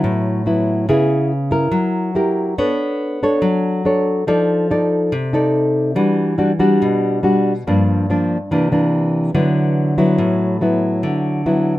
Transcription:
Already playing: F#3 B3 E4
0.04 A2
0.46 F#3 B3 E4
0.89 C#3 B3 E4 G#4
1.51 E4 A#4
1.72 F#3
2.15 E4 G4 A#4
2.58 B3 D4 A4 C#5
3.23 D4 A4 C#5
3.42 F#3
3.85 D4 A4 C#5
4.27 F3 D#4 A4 D5
4.71 D#4 A4 D5
5.12 C3
5.33 D#4 A4 D5
5.95 E3 G3 D4 F#4
6.38 G3 D4 F#4
6.59 G3 D4 F#4
6.82 B2
7.23 G3 D4 F#4
7.67 G2 F3 A#3 D4
8.10 F3 A#3 D4
8.51 C3 E3 A#3 D4
8.72 E3 A#3 D4
9.35 D3 F#3 B3 E4
9.98 F#3 B3 E4
10.18 A2
10.61 F#3 B3 E4
11.03 D3
11.46 F#3 B3 E4

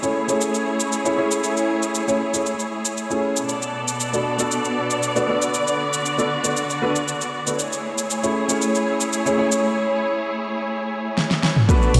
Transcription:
Already playing: A3 E4 G#4 C#5
0.02 A3 C#4 E4 G#4 C#5, shaker
0.27 A3 C#4 E4 G#4 C#5, shaker
0.41 shaker
0.54 shaker
0.80 shaker
0.92 shaker
1.05 A3 C#4 E4 G#4 C#5, shaker
1.17 A3 C#4 E4 G#4 C#5
1.31 shaker
1.44 shaker
1.57 shaker
1.83 shaker
1.95 shaker
2.07 A3 C#4 E4 G#4 C#5, shaker
2.33 A3 C#4 E4 G#4 C#5, shaker
2.46 shaker
2.59 shaker
2.85 shaker
2.97 shaker
3.10 A3 C#4 E4 G#4 C#5, shaker
3.37 shaker
3.48 B2 B3 A4 D5, shaker
3.62 shaker
3.88 shaker
4.00 shaker
4.13 B3 D4 F#4 A4 D5, shaker
4.38 B3 D4 F#4 A4 D5, shaker
4.51 shaker
4.65 shaker
4.90 shaker
5.03 shaker
5.15 B3 D4 F#4 A4 D5, shaker
5.27 D3 B3 D4 F#4 A4 D5
5.42 shaker
5.54 shaker
5.68 shaker
5.93 shaker
6.06 shaker
6.18 B3 D4 F#4 A4 D5, shaker
6.43 B3 D4 F#4 A4 D5, shaker
6.57 shaker
6.70 shaker
6.81 B3 D4 F#4 A4 B4
6.96 shaker
7.08 shaker
7.21 shaker
7.46 B3 D4 F#4 A4 D5, shaker
7.59 A3 E4 G#4 C#5, shaker
7.73 shaker
7.98 shaker
8.10 shaker
8.23 A3 C#4 E4 G#4 C#5, shaker
8.48 A3 C#4 E4 G#4 C#5, shaker
8.62 shaker
8.75 shaker
9.01 shaker
9.13 shaker
9.25 A3 C#4 E4 G#4 C#5, shaker
9.37 A3 C#4 E4 G#4 C#5
9.52 shaker
11.18 snare
11.31 snare
11.43 snare
11.56 mid tom
11.68 A3 B3 D4 F#4 A4 B4 D5, kick, shaker
11.83 shaker
11.94 B1, open hi-hat

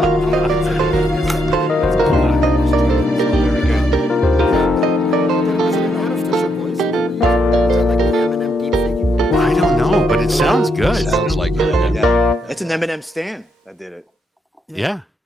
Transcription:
Already playing: D#3 F#3 A#3 D#4 F4 F#4 F5
0.03 D#1 A#4 F5
0.33 C5 D#5
0.50 A#4 D5
0.80 A4 C5
0.93 F1 F#4 A#4
1.23 D#1
1.53 A4 C5
1.70 A#4 D#5
1.83 F1 F#4 C5
1.99 F4 F#4 A#4
2.11 C2 A#2 C3 G3 A#3 D4 G4 C5 D5
2.16 D#4
2.43 C5 D#5
2.73 A#4 D5
2.89 A4 C5
3.19 G4 A#4
3.33 A#1 D#4 G4
3.63 C2
3.93 G4 A#4
4.10 F4 A#4
4.23 D2 G4 C5
4.39 D#4 F4 G4 A#4
4.51 F1 D#3 F3 A3 C4 D#4 F4 A4
4.56 A4
4.83 C5 D#5
5.13 A#4 D5
5.29 A4 C5
5.60 F4 A4
5.73 D#4 G4
6.33 F4 A4
6.80 D#4 G4
6.93 F4 A4
7.21 A#1 A#3 F4 A4 D5 F5
7.26 D5
7.53 A#4 D5
7.70 A4 C5
8.00 G4 A#4
8.13 F4 A4
8.73 F1 G4 A#4
9.03 A#1
9.20 F4 A4
9.31 D#1 D#3 D#4 F4 F#4 A#4
9.36 F#4
9.63 D#1 A#4 F5
9.93 C5 D#5
10.10 A#4 D5
10.40 A4 C5
10.53 F#4 A#4
10.83 F1
11.13 A4 C5
11.29 F1
11.43 F#1
11.60 F#4 A#4
11.73 A#1 A4 C5
12.03 A#1 A#3 F4 A#4 D5

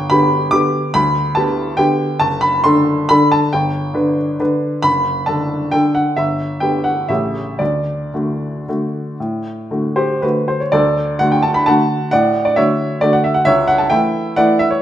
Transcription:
Already playing: G1 G5
0.10 D3 B3 G4 B5
0.51 D3 B3 G4 D6
0.94 D2 B5
1.35 D3 B3 G4 A5
1.77 D3 B3 G4 G5
2.20 F#1 A5
2.41 B5
2.64 D3 D4 A4 C6
3.09 D3 D4 A4 B5
3.32 A5
3.53 G1 G5
3.94 D3 D4 B4
4.40 D3 D4 B4
4.83 F#1 B5
5.26 D3 D4 A4 A5
5.71 D3 D4 A4 G5
5.95 F#5
6.17 G1 E5
6.60 D3 B3 G4 G5
6.84 F#5
7.09 A1 C#3 A3 G4 E5
7.59 D2 D5
8.14 D3 A3 F#4
8.69 D3 A3 F#4
9.20 A2
9.71 D3 A3 F#4
9.96 G4 C5
10.22 D3 A3 F#4 B4
10.48 C5
10.60 C#5
10.72 D2 A4 D5
11.19 D3 A3 F#4 F#5
11.31 G5
11.43 A5
11.54 B5
11.66 D3 A3 F#4 F#5 A5
12.11 A2 D5 F#5
12.45 D5
12.56 D3 A3 F#4 C#5 E5
13.01 D3 A3 F#4 D5
13.13 F#5
13.24 E5
13.34 F#5
13.45 C#2 C#5 E5
13.68 F#5
13.78 A5
13.90 E3 A3 E4 E5 G5
14.36 E3 A3 E4 D5 F#5
14.59 E5
14.71 C#5

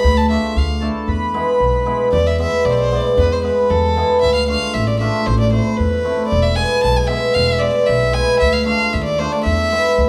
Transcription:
Already playing: B5
0.04 D2
0.17 A5
0.30 A3 D4 F4 E5
0.56 D2 F5
0.81 A3 D4 E4 A4
1.08 E2 B4
1.34 G#3 B3 E4
1.60 B1
1.86 G#3 B3 E4
2.12 E2 D5
2.27 E5
2.39 G#3 B3 E4 E5
2.65 B1 D5
2.70 C5 D5
2.79 C5
2.91 G#3 B3 E4 D5
3.17 E2 B4
3.32 C5
3.43 G#3 B3 E4 B4
3.70 E2 A4
3.96 G#3 B3 E4
4.21 D2 E5
4.35 F5
4.48 A3 D4 F4 F5
4.73 A1 E5
4.87 D5
4.99 A3 D4 F4 E5
5.26 A1 C5
5.39 D5
5.52 A3 C4 E4 C5
5.77 E2 B4
6.04 A3 C4 E4
6.27 D5
6.32 E1
6.42 E5
6.55 G#3 B3 E4 G#5
6.83 B1 A5
6.96 G#5
7.07 G#3 B3 E4 E5
7.34 E1 F5
7.47 E5
7.58 G#3 B3 E4 D5
7.86 B1 E5
8.12 G#3 B3 E4 G#5
8.40 D2 E5
8.53 F5
8.65 A3 D4 F4 F5
8.93 D#2 E5
9.04 D5
9.19 A3 D4 F4 C5
9.32 D5
9.44 E2 E5
9.72 G#3 B3 E4
9.98 D2

